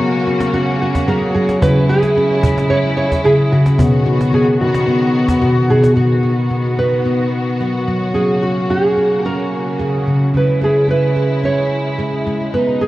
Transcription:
Already playing: string section C#3 A#3 F#4, handpan F#3, nylon-string guitar A#4
0.00 handpan B3
0.27 handpan F#4
0.40 cajon slap
0.54 handpan C#4, nylon-string guitar F#4
0.81 nylon-string guitar F#4
0.95 cajon bass, cajon slap
1.08 handpan F#3 G#4, nylon-string guitar A#4
1.34 handpan F#3, nylon-string guitar G#4
1.49 cajon slap
1.62 handpan C#3 C#4, string section C#3 G#3 E4, nylon-string guitar B4, cajon bass, cajon slap
1.89 nylon-string guitar G#4, handpan G#4
2.03 cajon slap
2.17 handpan C#4
2.43 handpan G#4, cajon bass
2.58 cajon slap
2.70 handpan C#4, nylon-string guitar C#5
2.97 nylon-string guitar C#5
3.12 cajon bass, cajon slap
3.24 handpan C#3 G#4, nylon-string guitar G#4
3.52 handpan C#3, nylon-string guitar F#4
3.66 cajon slap
3.78 handpan B2 B3, string section D#3 B3 F#4, cajon bass
4.06 handpan F#4
4.21 cajon slap
4.33 handpan B3, nylon-string guitar G#4
4.60 handpan F#4, nylon-string guitar F#4, cajon slap
4.74 cajon slap
4.87 handpan B3
5.28 cajon bass, cajon slap
5.42 handpan B2 F#4
5.70 handpan B2, nylon-string guitar G#4
5.84 cajon slap
5.96 handpan B2 B3, string section D#3 B3 F#4, nylon-string guitar F#4
6.23 handpan F#4
6.51 handpan B3
6.79 handpan F#4, nylon-string guitar B4
7.05 handpan B3
7.61 handpan F#3 F#4
7.88 handpan F#3
8.14 string section C#3 A#3, handpan F#3 C#4, nylon-string guitar G#4
8.42 nylon-string guitar F#4, handpan F#4
8.70 handpan C#4, nylon-string guitar G#4
8.97 handpan F#4
9.25 handpan C#4, nylon-string guitar A#4
9.79 handpan C#3 G#4
10.07 handpan C#3
10.34 handpan C#3 C#4, string section G#3 E4, nylon-string guitar B4
10.61 handpan G#4, nylon-string guitar G#4
10.88 handpan C#4, nylon-string guitar B4
11.16 handpan G#4
11.44 handpan C#4, nylon-string guitar C#5
11.98 handpan G#3 G#4
12.27 handpan G#3
12.54 string section B2 D#4, handpan G#3 B3, nylon-string guitar B4
12.81 nylon-string guitar G#4, handpan G#4

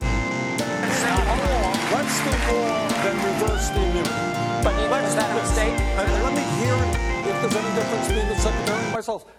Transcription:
0.00 overdriven electric guitar A#2 F3, baritone saxophone A#2, ambient pad D3 A3 C4 F4, twelve-string acoustic guitar C4, pedal steel guitar C5, kick, ride
0.04 overdriven electric guitar C4 D4 A4
0.30 baritone saxophone A#2
0.58 baritone saxophone A#2, twelve-string acoustic guitar D4, pedal steel guitar A4, snare, ride, tambourine
0.88 baritone saxophone A#2, twelve-string acoustic guitar C4
1.16 overdriven electric guitar A#2 F3 C4 D4 A4, twelve-string acoustic guitar G4, kick, ride
1.45 baritone saxophone A#2, twelve-string acoustic guitar F4, kick
1.74 baritone saxophone A#2, twelve-string acoustic guitar E4, snare, ride, tambourine
2.02 overdriven electric guitar D4 A4, twelve-string acoustic guitar F4
2.07 overdriven electric guitar C4
2.31 overdriven electric guitar A#2 F3 A#3 D4, baritone saxophone A#2, ambient pad G3 A#3, twelve-string acoustic guitar D4, pedal steel guitar A#4, kick, ride
2.35 overdriven electric guitar G4
2.48 pedal steel guitar C5
2.60 baritone saxophone A#2, pedal steel guitar D5
2.89 baritone saxophone A#2, overdriven electric guitar F3 A#3, twelve-string acoustic guitar F4, pedal steel guitar F5, snare, ride, tambourine
2.93 overdriven electric guitar D4 G4
3.18 baritone saxophone A#2, twelve-string acoustic guitar D4
3.33 pedal steel guitar E5
3.45 overdriven electric guitar A#2 F3, twelve-string acoustic guitar G4, kick, ride
3.49 overdriven electric guitar A#3 D4, pedal steel guitar G5
3.54 overdriven electric guitar G4
3.76 baritone saxophone A#2, twelve-string acoustic guitar F4, kick
4.05 baritone saxophone A#2, twelve-string acoustic guitar E4, pedal steel guitar F5, snare, ride, tambourine
4.34 baritone saxophone A#2, twelve-string acoustic guitar F4
4.60 overdriven electric guitar A#2 F3, baritone saxophone A#2, ambient pad D3 G3 F4, twelve-string acoustic guitar D4, kick, ride
4.64 overdriven electric guitar A#3 D4, pedal steel guitar D5
4.69 overdriven electric guitar G4
4.92 baritone saxophone A#2
5.20 baritone saxophone A#2, twelve-string acoustic guitar F4, snare, ride, tambourine
5.49 baritone saxophone A#2, twelve-string acoustic guitar D4, kick
5.75 overdriven electric guitar A#2 F3, twelve-string acoustic guitar G4, pedal steel guitar C5, kick, ride
5.79 overdriven electric guitar A#3 D4 G4
6.07 baritone saxophone A#2, twelve-string acoustic guitar F4, kick
6.35 baritone saxophone A#2, twelve-string acoustic guitar E4, high tom, ride
6.50 mid tom
6.63 baritone saxophone A#2, overdriven electric guitar D4 G4, twelve-string acoustic guitar F4, mid tom
6.69 overdriven electric guitar A#3
6.79 floor tom
6.92 overdriven electric guitar A#2 E3 A#3 C4, baritone saxophone A#2, ambient pad C3 G3 A#3 E4, twelve-string acoustic guitar C4, pedal steel guitar A#4, kick, ride
6.96 overdriven electric guitar G4
7.10 pedal steel guitar C5
7.22 baritone saxophone A#2, pedal steel guitar D5
7.49 baritone saxophone A#2, overdriven electric guitar E3 A#3, twelve-string acoustic guitar E4, pedal steel guitar E5, snare, ride, tambourine
7.53 overdriven electric guitar C4 G4
7.80 baritone saxophone A#2, twelve-string acoustic guitar C4
8.06 overdriven electric guitar A#2 E3, twelve-string acoustic guitar G4, kick, ride
8.10 overdriven electric guitar A#3 C4, pedal steel guitar A5
8.15 overdriven electric guitar G4
8.37 baritone saxophone A#2, twelve-string acoustic guitar F4, kick
8.67 baritone saxophone A#2, twelve-string acoustic guitar E4, pedal steel guitar G5, snare, ride, tambourine

